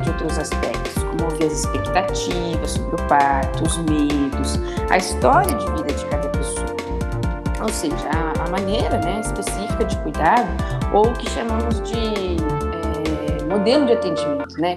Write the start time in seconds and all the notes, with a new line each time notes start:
Already playing: C3 F3 G3 F4 G4 F5
0.07 C2 F4 G4 C5, kick, closed hi-hat
0.29 C2 F4 G4 C5, closed hi-hat
0.40 closed hi-hat
0.52 C2 F4 G4 C5, snare, closed hi-hat
0.63 snare
0.74 F1 F4 G4 C5, snare, closed hi-hat
0.85 snare, closed hi-hat
0.96 G1 D4 G4 A#4, kick, closed hi-hat
1.19 G1 D4 G4 A#4, kick, closed hi-hat
1.30 closed hi-hat
1.41 D4 G4 A#4, snare, closed hi-hat
1.52 G1
1.63 D4 G4 A#4 D5, kick, closed hi-hat
1.75 G2, closed hi-hat
1.86 G1 D4 G4 A#4 D5, closed hi-hat
2.08 G1 D4 G4 A#4, closed hi-hat
2.20 closed hi-hat
2.31 G1 D4 G4 A#4, snare, closed hi-hat
2.53 C2 E4 G4 C5, kick, closed hi-hat
2.65 closed hi-hat
2.76 C5, kick, closed hi-hat
2.98 C2 E4 G4 C5, closed hi-hat
3.09 closed hi-hat
3.20 E4 G4 C5, snare, closed hi-hat
3.32 C2
3.43 E4 G4 C5, kick, closed hi-hat
3.54 C3, closed hi-hat
3.65 C2 E4 G4 C5, kick, closed hi-hat
3.88 C2 E4 G4 C5, kick, closed hi-hat
3.99 closed hi-hat
4.10 C2 E4 G4 C5, snare, closed hi-hat
4.32 D2 D4 F4 A4, closed hi-hat
4.44 closed hi-hat
4.55 F4, kick, closed hi-hat
4.77 D2 D4 F4 A4, kick, closed hi-hat
4.88 closed hi-hat
4.99 D4 F4 A4, snare, closed hi-hat
5.11 D2
5.22 D4 F4 A4 D5, kick, closed hi-hat
5.33 D3, closed hi-hat
5.44 D2 D4 F4 A4 D5, closed hi-hat
5.66 D2 D4 F4 A4 C5, closed hi-hat
5.78 closed hi-hat
5.83 D5
5.89 D2 D4 F4 A4 C5, snare, closed hi-hat
6.11 A1 D4 F4 A4 D5, kick, closed hi-hat
6.23 closed hi-hat
6.34 A#1 D4 F4 A#4, kick, closed hi-hat
6.56 A#1 D4 F4 A#4, closed hi-hat
6.67 closed hi-hat
6.79 D4 F4 A#4, snare, closed hi-hat
6.90 A#1
7.01 D4 F4 A#4, kick, closed hi-hat
7.12 A#2, closed hi-hat
7.23 A#1 D4 F4 A#4, kick, closed hi-hat
7.46 A#1 D4 F4 A#4, kick, closed hi-hat
7.57 closed hi-hat
7.68 A#1 D4 F4 A#4, snare, closed hi-hat
7.90 F1 D4 F4 G4, closed hi-hat
8.02 closed hi-hat
8.13 G1 D4 G4 A#4, kick, closed hi-hat
8.35 G1 D4 G4 A#4 C5, kick, closed hi-hat
8.46 closed hi-hat
8.58 D4 G4 A#4 D5, snare, closed hi-hat
8.69 G1
8.80 D4 G4 C5 F5, kick, closed hi-hat
8.91 G2, closed hi-hat
9.02 G1 D4 G4 A#4, closed hi-hat
9.25 G1 D4 G4 A#4, closed hi-hat
9.36 closed hi-hat
9.47 G1 D4 G4 A#4 F5, snare, closed hi-hat
9.69 C2 E4 G4 C5 E5, kick, closed hi-hat
9.81 closed hi-hat
9.92 kick, closed hi-hat
10.14 C2 E4 G4 C5, closed hi-hat
10.25 closed hi-hat
10.37 E4 G4 C5, snare, closed hi-hat
10.48 C2
10.59 E4 G4 D5, kick, closed hi-hat
10.70 C3, closed hi-hat
10.81 C2 E4 G4 A4, kick, closed hi-hat
11.04 C2 E4 G4 C5, kick, closed hi-hat
11.15 closed hi-hat
11.26 C2 E4 G4 C5, snare, closed hi-hat
11.49 D2 D4 F4 A4, closed hi-hat
11.60 closed hi-hat
11.71 G4, kick, closed hi-hat
11.93 D2 D4 F4 A4, kick, closed hi-hat
12.05 closed hi-hat
12.16 D4 F4 A4, snare, closed hi-hat
12.27 D2
12.38 D4 F4 A4, kick, closed hi-hat
12.49 D3, closed hi-hat
12.61 D2 D4 F4 A4, closed hi-hat
12.83 D2 D4 F4 A4, closed hi-hat
12.94 closed hi-hat
13.05 D2 D4 F4 A4 C5, snare, closed hi-hat
13.28 A1 D4 F4 A4, kick, closed hi-hat
13.39 closed hi-hat
13.50 D4 F4 A#4 D5
13.72 D4 F4 A#4
13.95 D4 F4 A#4
14.17 D4 F4 A4
14.40 D4 F4 A#4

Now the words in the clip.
de outros aspectos, como ouvir as expectativas sobre o parto, os medos, a história de vida de cada pessoa. Ou seja, a, a maneira né, específica de cuidado, ou o que chamamos de é, modelo de atendimento, né?